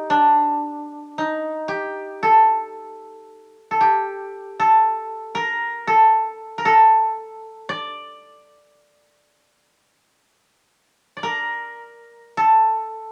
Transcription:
Already playing: D#4 G4 A4
0.10 D4
1.18 D#4
1.68 G4
2.23 A4
3.71 A4
3.81 G4
4.60 A4
5.35 A#4
5.87 A4
6.58 A#4
6.65 A4
7.69 D5
11.17 D5
11.23 A#4
12.37 A4

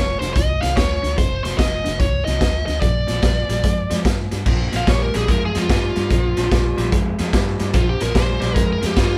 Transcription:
Already playing: F1 F2 D3 C#5
0.19 F1 F2 D3 C5, snare, closed hi-hat
0.34 C2 F2 D#3 D#5, kick, snare, closed hi-hat
0.61 C2 F2 D#3 F5, snare, closed hi-hat
0.76 D2 F2 D3 C#5, kick, snare, closed hi-hat
1.02 D2 F2 D3, snare, closed hi-hat
1.17 F1 F2 C3 C5, kick, snare, closed hi-hat
1.43 F1 F2 C3 C5, snare, closed hi-hat
1.58 F1 F2 D3 D#5, kick, snare, closed hi-hat
1.84 F1 F2 D3, snare, closed hi-hat
2.00 C2 F2 D#3 C#5, kick, snare, closed hi-hat
2.25 C2 F2 D#3 D#5, snare, closed hi-hat
2.40 D2 F2 D3, kick, snare, closed hi-hat
2.66 D2 F2 D3 D#5, snare, closed hi-hat
2.81 A#1 A#2 F3 D5, kick, snare, closed hi-hat
3.07 A#1 A#2 F3, snare, closed hi-hat
3.22 A#1 A#2 G3, kick, snare, closed hi-hat
3.49 A#1 A#2 G3, snare, closed hi-hat
3.63 F2 A#2 G#3, kick, snare, closed hi-hat
3.90 F2 A#2 G#3, snare, closed hi-hat
4.05 G2 A#2 G3, kick, snare, closed hi-hat
4.31 G2 A#2 G3, snare, closed hi-hat
4.46 A#1 A#2 F3, kick, snare, crash
4.72 A#1 A#2 F3 F5, snare, closed hi-hat
4.87 A#1 A#2 G3 C#5, kick, snare, closed hi-hat
5.02 A#4
5.14 A#1 A#2 G3 G#4, snare, closed hi-hat
5.28 F2 A#2 G#3 A#4, kick, snare, closed hi-hat
5.45 G#4
5.55 F2 A#2 G#3 F4, snare, closed hi-hat
5.69 G2 A#2 G3 F4, kick, snare, closed hi-hat
5.96 G2 A#2 G3, snare, closed hi-hat
6.10 A#1 A#2 F3, kick, snare, closed hi-hat
6.37 A#1 A#2 F3, snare, closed hi-hat
6.51 A#1 A#2 G3, kick, snare, closed hi-hat
6.77 A#1 A#2 G3, snare, closed hi-hat
6.92 F2 A#2 G#3, kick, snare, closed hi-hat
7.18 F2 A#2 G#3, snare, closed hi-hat
7.33 G2 A#2 G3, kick, snare, closed hi-hat
7.59 G2 A#2 G3, snare, closed hi-hat
7.74 A#1 A#2 F3 F4, kick, snare, closed hi-hat
7.89 G4
8.00 A#1 A#2 F3 A#4, snare, closed hi-hat
8.15 A#1 A#2 G3 C5, kick, snare, closed hi-hat
8.40 A#1 A#2 G3, snare, closed hi-hat
8.55 F2 A#2 G#3 A#4, kick, snare, closed hi-hat
8.73 A#4
8.81 F2 A#2 G#3, snare, closed hi-hat
8.86 G4
8.96 G2 A#2 G3 F4, kick, snare, closed hi-hat

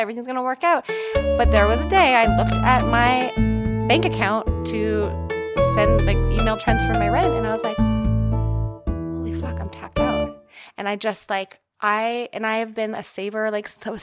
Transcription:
0.89 A4
1.15 D2 D3 C#5
1.44 D2
1.56 D5
1.70 D4 E4 F4
1.97 E5
2.23 A3 F5
2.27 A1
2.46 F5
2.52 E5
2.79 D4 E4 F4 D5
3.06 A#4
3.21 A4
3.36 A1 A3
3.65 A1
3.92 E4 A4 C#5
4.46 E2 E3
5.02 E4 A4 C#5
5.30 A4
5.56 E1 E3 C#5
5.85 E1
5.99 D5
6.11 E4 G4 A#4
6.39 E5
6.67 A#1 E3 G5
6.94 F5
7.22 E4 G4 A#4 E5
7.64 D5
7.78 A1 A3
8.04 A1
8.32 E4 A4 E5
8.87 E2 E3
9.42 E4 A4 C#5
9.96 D2 D3 A3 D4 F4 A4 D5

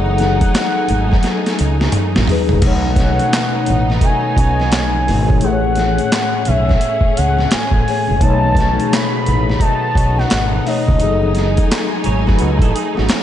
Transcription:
Already playing: F#1 F#3 A3 D#4 G#4 A4 F#5 G#5
0.06 high conga
0.18 snare, closed hi-hat, high conga
0.40 kick, closed hi-hat, high conga
0.54 snare, clap, closed hi-hat, muted conga
0.74 muted conga
0.88 G#1, closed hi-hat, low conga
1.12 kick, snare
1.23 snare, closed hi-hat
1.44 snare, closed hi-hat, muted conga
1.59 C#2, closed hi-hat
1.79 snare, high conga
1.92 muted fretless electric bass stroke, closed hi-hat, mid tom
2.15 A1, snare, muted conga, high conga
2.27 F#3 D#4 G#4, floor tom, open hi-hat
2.32 B4
2.49 floor tom, low conga
2.53 F#1
2.62 B1 B2 A3 B3 D#4 F#5, kick, closed hi-hat, crash
2.67 C#5
2.86 high conga
2.96 C#3 F#3 A3 C#4, kick, snare, closed hi-hat, high conga
3.19 B2 A3 C#4, closed hi-hat, high conga
3.24 C#5
3.28 D#4
3.33 snare, clap, closed hi-hat, muted conga
3.54 muted conga
3.66 A1, closed hi-hat, high conga, low conga
3.90 snare
4.01 D#3 F#3 A3 D#4 G#5, kick, closed hi-hat, muted conga
4.36 B1 F#3 C#4 D#4 F#4, kick, closed hi-hat
4.58 snare, high conga
4.72 snare, clap, closed hi-hat, muted conga
4.95 high conga
5.06 G#1 B2 A3 D#4, open hi-hat
5.11 C#5
5.28 kick, low conga
5.41 A1 A2 A3 C#4 G#4 F#5, closed hi-hat
5.45 B4
5.52 C#5
5.64 high conga
5.75 snare, closed hi-hat, high conga
5.98 closed hi-hat, high conga
6.12 snare, clap, closed hi-hat, muted conga
6.32 muted conga
6.45 B1 E5, closed hi-hat, high conga, low conga
6.69 kick, snare
6.81 closed hi-hat
7.01 kick, muted conga
7.17 C#2 F#5, closed hi-hat
7.37 snare, high conga
7.51 G#5, muted fretless electric bass stroke, snare, clap, closed hi-hat
7.71 A1, kick, high conga
7.85 A2 A3 G#4, open hi-hat
7.90 C#5
8.07 F#1, low conga
8.20 B1 B2 A3 B3 D#4 A5, kick, closed hi-hat, muted conga
8.25 C#5
8.44 high conga
8.55 C#3 F#3 A3 C#4, kick, snare, closed hi-hat, high conga
8.77 B2 A3 D#4, closed hi-hat, high conga
8.82 G#4
8.92 B5, snare, clap, closed hi-hat, muted conga
9.12 muted conga
9.26 A1, closed hi-hat, high conga, low conga
9.50 snare
9.59 D#3 F#3 A3 D#4 A5, kick, closed hi-hat, muted conga
9.95 B1 F#3 C#4 D#4 F#4, kick, closed hi-hat
10.17 F#5, snare, high conga
10.30 G#1, snare, clap, closed hi-hat, muted conga
10.53 high conga
10.64 B2 A3 D#4 D#5, open hi-hat
10.69 C#5
10.86 C#2, kick, low conga
10.99 F#1 F#3 A3 D#4 G#4 G#5, closed hi-hat, low conga
11.04 A4
11.22 muted conga, high conga
11.35 snare, closed hi-hat, high conga
11.57 kick, closed hi-hat, high conga
11.71 snare, clap, closed hi-hat, muted conga
11.90 muted conga
12.04 G#1 G#4 C#5, closed hi-hat, high conga, low conga
12.27 F#4 B4, kick, snare
12.38 C#2, closed hi-hat, muted conga
12.59 A1 D#4 A4, kick, closed hi-hat, muted conga
12.75 D#4 G#4, closed hi-hat
12.95 G#1 C#4 F#4, snare, high conga
13.09 muted fretless electric bass stroke, snare, clap, closed hi-hat

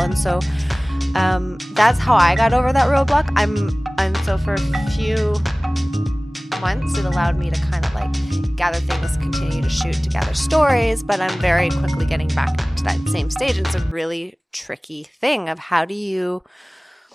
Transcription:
0.12 C#2 D#3, kick, cabasa
0.29 low woodblock
0.41 open hi-hat, cabasa
0.59 cabasa
0.71 kick, clap, cabasa
0.89 C#4
1.01 open hi-hat, cabasa
1.18 F#2 D#4, cabasa, low woodblock
1.31 kick, cabasa
1.60 open hi-hat, cabasa
1.77 A#2, clap, cabasa
1.90 F#2 D#3, kick, cabasa
2.07 C#4, low woodblock
2.19 C#2 C#3, open hi-hat, cabasa
2.36 G#3, cabasa
2.49 D#2 D#3, kick, cabasa
2.79 open hi-hat, cabasa
2.96 cabasa, low woodblock
3.09 kick, clap, cabasa
3.26 C#4
3.39 open hi-hat, cabasa
3.56 G#2 D#4, cabasa
3.68 kick, cabasa
3.86 low woodblock
3.98 D#2, open hi-hat, cabasa
4.16 A#2, clap, cabasa
4.28 D#3, kick, cabasa
4.45 C#4
4.57 A#1 C#3, open hi-hat, cabasa
4.74 G#3, cabasa, low woodblock
4.86 D#2 D#3, kick, cabasa
5.17 open hi-hat, cabasa
5.35 cabasa
5.47 kick, clap, cabasa
5.63 C#4, low woodblock
5.76 open hi-hat, cabasa
5.93 G#2 D#4, cabasa
6.06 kick, cabasa
6.35 open hi-hat, cabasa
6.53 A#2, clap, cabasa, low woodblock
6.65 D#3, kick, cabasa
6.82 D#2 C#4
6.94 A#1 C#3, open hi-hat, cabasa
7.12 G#3, cabasa
7.24 C#2 D#3, kick, cabasa
7.54 open hi-hat, cabasa
7.72 cabasa
7.84 kick, clap, cabasa
8.01 C#4, low woodblock
8.14 open hi-hat, cabasa
8.31 F#2 D#4, cabasa
8.44 kick, cabasa
8.73 C#2, open hi-hat, cabasa
8.91 A#2, clap, cabasa, low woodblock
9.03 D#3, kick, cabasa
9.21 C#4
9.33 G#1 C#3, open hi-hat, cabasa
9.51 A#3, cabasa
9.63 C#2 D#3, kick, cabasa
9.81 low woodblock
9.93 open hi-hat, cabasa
10.11 cabasa
10.22 kick, clap, cabasa
10.40 C#4
10.52 open hi-hat, cabasa
10.69 F#2 D#4, cabasa, low woodblock
10.81 kick, cabasa
11.12 open hi-hat, cabasa
11.28 A#2, clap, cabasa
11.40 F#2 D#3, kick, cabasa
11.58 C#4, low woodblock
11.70 C#2 C#3, open hi-hat, cabasa
11.88 A#3, cabasa
12.00 D#2 D#3, kick, cabasa
12.30 open hi-hat, cabasa
12.47 cabasa, low woodblock
12.59 kick, clap, cabasa
12.77 C#4
12.89 open hi-hat, cabasa
13.06 G#2 D#4, cabasa
13.19 kick, cabasa
13.36 low woodblock
13.48 D#2, open hi-hat, cabasa
13.66 A#2, clap, cabasa
13.78 D#3, kick, cabasa

